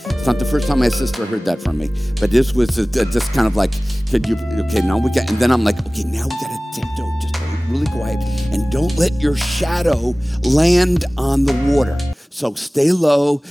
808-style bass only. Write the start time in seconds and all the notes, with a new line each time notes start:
0.10 G1
0.62 F1
0.92 G1
1.65 G1
2.69 G1
4.24 D2
5.06 E2
5.79 D2
6.83 D2
7.34 E2
7.86 A#1
9.93 A#1
10.96 A#1
11.78 C#2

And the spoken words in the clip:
It's not the first time my sister heard that from me but this was just kind of like could you okay now we got and then i'm like okay now we got to tiptoe just really quiet and don't let your shadow land on the water so stay low.